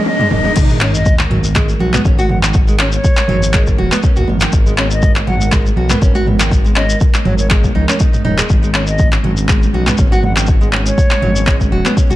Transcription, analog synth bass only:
0.32 D#1
0.57 G#1
1.31 G#1
1.81 B1
2.05 G#1
3.29 G#1
3.79 D#1
4.17 D#2
4.29 G#1
4.53 G#1
5.27 G#1
5.77 B1
6.02 G#1
7.26 G#1
7.64 B1
7.76 C#2
8.25 D#1
8.50 G#1
9.24 G#1
9.74 B1
9.99 G#1
11.23 G#1
11.72 D#1
12.11 D#2

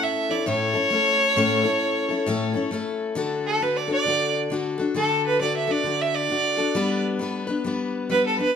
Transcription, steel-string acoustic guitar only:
Already playing: C#4 E4 A4
0.29 C#4 E4 A4
0.46 A2 A3 C#4 E4 A4
0.74 C#4 E4 A4
0.90 A3 C#4 E4 A4
1.36 A2 A3 C#4 E4 A4
1.64 C#4 E4 A4
2.09 C#4 E4 A4
2.26 A2 A3 C#4 E4 A4
2.54 C#4 E4 A4
2.71 A3 C#4 E4 A4
3.15 D3 D4 F#4 A4
3.60 D3 D4 F#4 A4
3.88 D4 F#4 A4
4.05 D3 D4 F#4 A4
4.50 D3 D4 F#4 A4
4.78 D4 F#4 A4
4.94 D3 D4 F#4 A4
5.39 D3 D4 F#4 A4
5.67 D4 F#4 A4
5.84 D3 D4 F#4 A4
6.29 D3 D4 F#4 A4
6.57 D4 F#4 A4
6.75 G3 B3 D4 B4
7.19 G3 B3 D4 B4
7.47 B3 D4 B4
7.64 G3 B3 D4 B4
8.10 G3 B3 D4 B4
8.37 B3 D4 B4

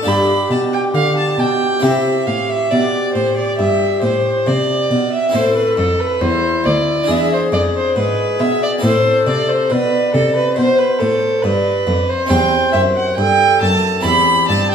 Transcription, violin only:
0.08 B5
0.51 A5
0.73 G5
0.95 F5
1.17 A5
1.40 G5
1.83 E5
2.27 F5
2.49 E5
2.71 D5
3.14 C5
3.37 D5
3.58 E5
4.02 C5
4.47 D5
5.12 E5
5.34 C5
5.56 B4
5.77 A4
6.00 B4
6.21 C5
6.66 D5
7.11 E5
7.33 C5
7.53 D5
7.76 C5
7.97 B4
8.40 E5
8.63 D5
8.83 C5
9.27 D5
9.49 C5
9.71 B4
10.14 A4
10.36 B4
10.56 C5
10.78 B4
10.99 A4
11.42 B4
12.09 C5
12.30 G5
12.72 E5
12.96 F#5
13.16 G5
13.61 A5
14.05 B5
14.48 A5
14.71 G5

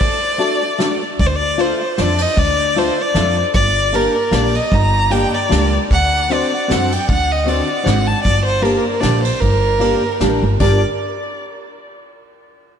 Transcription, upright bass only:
1.20 D2
1.99 F2
2.37 D2
3.15 F2
3.55 G1
4.32 A#1
4.72 G1
5.51 C#2
5.91 D2
6.70 F#2
7.09 D2
7.86 G#1
8.26 G1
9.03 A#1
9.41 G1
10.21 A1
10.42 G1
10.61 G1

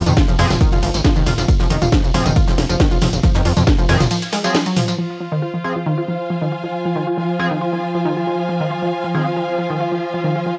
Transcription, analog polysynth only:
0.39 F3 C4 G#4
2.14 F3 C4 G#4
3.89 F3 C4 G#4
4.44 F3 C4 G#4
5.64 F3 C4 G#4
7.40 F3 C4 G#4
9.15 F3 C4 G#4

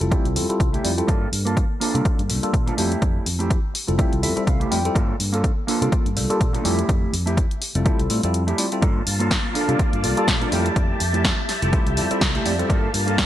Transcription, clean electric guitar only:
0.10 A3 E4 G4
0.35 muted clean electric guitar stroke
0.73 A3 E4 G4
1.07 A#3 F4 A4
1.45 A#3 F4 A4
1.80 A#3 D4 F4 A4
2.29 muted clean electric guitar stroke
2.66 A#3 D4 F4 A4
2.77 A3 E4 G4
3.39 A3 E4 G4
3.74 muted clean electric guitar stroke
3.98 A3 E4 G4
4.22 E5, muted clean electric guitar stroke
4.47 F5
4.60 A3 E4 G4
4.71 G5
4.95 A#3 F4 A4
5.32 A#3 F4 A4
5.67 A#3 D4 F4 A4
6.15 muted clean electric guitar stroke
6.53 A#3 D4 F4 A4
6.64 A3 E4 G4
7.26 A3 E4 G4
7.61 muted clean electric guitar stroke
7.85 A3 E4 G4
8.09 muted clean electric guitar stroke
8.47 A3 E4 G4
8.81 A#3 F4 A4
9.19 A#3 F4 A4
9.54 A#3 D4 F4 A4
10.03 muted clean electric guitar stroke
10.40 A#3 D4 F4 A4
10.51 A3 E4 G4
11.13 A3 E4 G4
11.48 muted clean electric guitar stroke
11.72 A3 E4 G4
11.96 muted clean electric guitar stroke
12.34 A3 E4 G4
12.69 A#3 F4 A4
13.07 A#3 F4 A4

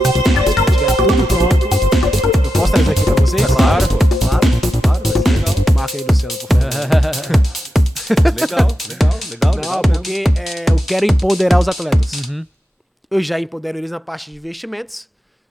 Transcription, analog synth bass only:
0.05 C2
0.15 C2
0.36 G1
0.47 G1
0.57 G1
0.88 A#1
0.99 A#1
1.19 A#1
1.30 A#1
1.40 A#1
1.72 G1
1.82 G1
2.03 G1
2.13 G1
2.24 G1
2.55 G1
2.65 G1
2.86 G2
2.97 G1
3.07 G1
3.38 C2
3.49 C2
3.69 G1
3.80 G1
3.90 G1
4.22 A#1
4.32 A#1
4.53 A#1
4.63 A#1
4.74 A#1
5.05 A1
5.15 A1
5.36 G1
5.47 G1
5.57 G1

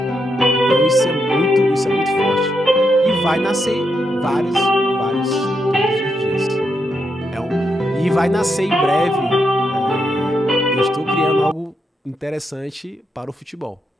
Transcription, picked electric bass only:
Already playing: C2
0.40 C3
0.69 C2
1.57 C2
1.87 G1
2.17 G1
2.76 G2
3.05 F2
3.35 G2
3.65 G1
4.24 B1
4.54 C2
5.13 C3
5.44 C2
6.32 C2
6.62 G1
6.91 F1
7.50 F2
7.80 C2
8.11 F2
8.40 G1
8.99 B1
9.28 C2
9.88 C3
10.17 C2
11.06 C2
11.36 B1

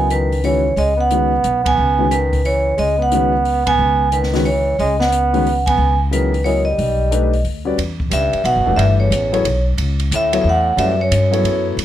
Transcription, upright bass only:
Already playing: C#2
0.76 C#2
1.44 B1
1.78 C#2
2.78 C#2
3.78 C#2
4.79 C#2
5.77 C#2
6.78 B1
7.44 D2
7.78 E2
8.11 C#2
8.34 muted upright bass stroke
8.44 B1
8.56 G1
8.66 E1
8.77 G1
9.10 A1
9.45 B1
9.77 C#2
10.11 D2
10.44 E2
10.77 F#2
11.11 G2
11.43 F#2
11.77 E2

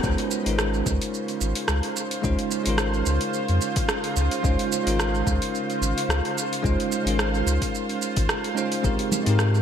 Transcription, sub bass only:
0.04 C#2
0.46 G#1
0.86 C#2
1.41 G#1
1.69 C#2
2.24 C#2
2.67 G#1
3.07 C#2
3.49 F2
4.17 C#2
4.44 C#2
4.87 G#1
5.27 C#2
5.82 G#1
6.09 C#2
6.64 C#2
7.06 G#1
7.46 C#2
8.17 G#1
8.84 G#1
9.27 G#2

